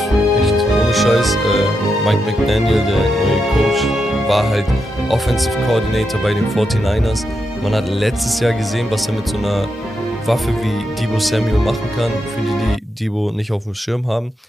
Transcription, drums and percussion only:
0.11 taiko
0.40 taiko low
0.54 taiko low
0.68 taiko
0.82 taiko low
1.24 taiko
2.38 taiko
2.67 taiko low
2.81 taiko low
2.95 taiko
3.10 taiko low
3.52 taiko
4.68 taiko
4.97 taiko low
5.12 taiko low
5.26 taiko
5.40 taiko low
5.84 taiko
6.41 taiko high
6.56 taiko high
6.70 taiko low-mid
6.84 taiko low
6.98 taiko
8.13 taiko
9.26 taiko
10.39 taiko
11.52 taiko
12.65 taiko

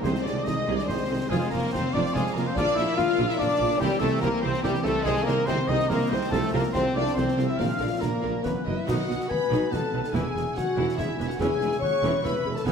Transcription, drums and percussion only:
0.04 concert bass drum, snare
0.15 snare
0.26 snare
0.47 concert bass drum, snare
0.79 snare
0.89 concert bass drum, snare
1.32 concert bass drum, snare
1.75 concert bass drum, snare
2.06 snare
2.16 concert bass drum, snare
2.26 snare
2.37 snare
2.57 concert bass drum, snare
2.68 snare
2.78 snare
2.99 concert bass drum, snare
3.30 snare
3.41 concert bass drum, snare
3.81 concert bass drum, snare, crash
4.23 concert bass drum, snare
4.54 snare
4.64 concert bass drum, snare
4.75 snare
4.85 snare
5.06 concert bass drum, snare
5.16 snare
5.28 snare
5.48 concert bass drum, snare
5.80 snare
5.90 concert bass drum, snare
6.33 concert bass drum, snare
6.75 concert bass drum, snare
7.07 snare
7.18 concert bass drum, snare
7.28 snare
7.39 snare
7.60 concert bass drum, snare
8.02 concert bass drum, snare
8.46 concert bass drum, snare
8.89 concert bass drum, snare, crash
9.10 snare
9.21 snare
9.31 concert bass drum
9.52 snare
9.74 concert bass drum, snare
10.04 snare
10.15 concert bass drum, snare
10.37 snare
10.58 concert bass drum, snare
10.89 snare
11.00 concert bass drum, snare
11.20 snare
11.30 snare
11.41 concert bass drum, snare
11.61 snare
11.72 snare
11.82 concert bass drum
12.04 snare
12.25 concert bass drum, snare
12.57 snare
12.67 concert bass drum, snare

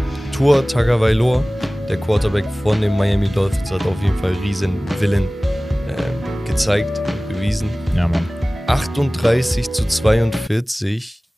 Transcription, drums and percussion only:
0.25 ride
0.53 snare, clap, ride
0.80 kick, ride
1.07 kick, ride
1.34 kick, ride
1.62 snare, clap, ride
1.90 ride
2.16 kick, ride
2.44 ride
2.70 snare, clap, ride
2.98 ride
3.12 kick
3.25 ride
3.52 kick, ride
3.79 snare, clap, ride
4.07 kick, ride
4.34 ride
4.62 ride
4.88 snare, clap, ride
5.16 kick, ride
5.43 kick, ride
5.70 kick, ride
5.97 snare, clap, ride
6.25 ride
6.52 kick, ride
6.79 ride
7.06 snare, clap, ride
7.34 snare, ride
7.47 kick
7.60 ride
7.74 ride
7.87 kick, ride
8.02 ride
8.14 snare, clap, ride
8.42 kick, ride
8.68 kick, ride
8.96 ride
9.24 snare, clap, ride
9.51 kick, ride
9.78 kick, ride
10.06 kick, ride
10.33 snare, clap, ride

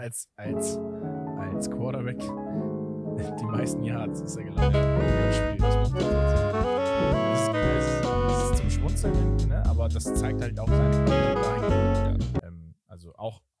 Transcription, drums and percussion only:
4.57 kick, open hi-hat
4.83 closed hi-hat
5.08 kick, open hi-hat
5.34 closed hi-hat
5.59 kick, open hi-hat
5.84 closed hi-hat
6.00 snare, ride
6.36 closed hi-hat
6.50 open hi-hat
6.61 kick, open hi-hat
6.85 closed hi-hat
7.11 kick, open hi-hat
7.37 closed hi-hat
7.52 open hi-hat
7.62 kick, open hi-hat
7.87 closed hi-hat
8.03 snare, ride
8.28 snare
8.38 snare
8.53 kick, crash
8.63 kick
8.88 closed hi-hat
9.03 open hi-hat
9.14 kick, open hi-hat
9.39 closed hi-hat
9.64 kick, open hi-hat
9.90 closed hi-hat
10.16 kick, open hi-hat
10.41 closed hi-hat
10.56 open hi-hat
10.67 kick, open hi-hat
10.92 closed hi-hat
11.07 snare, ride
11.43 closed hi-hat
11.58 open hi-hat
11.69 kick, open hi-hat
11.94 closed hi-hat
12.19 snare
12.35 floor tom

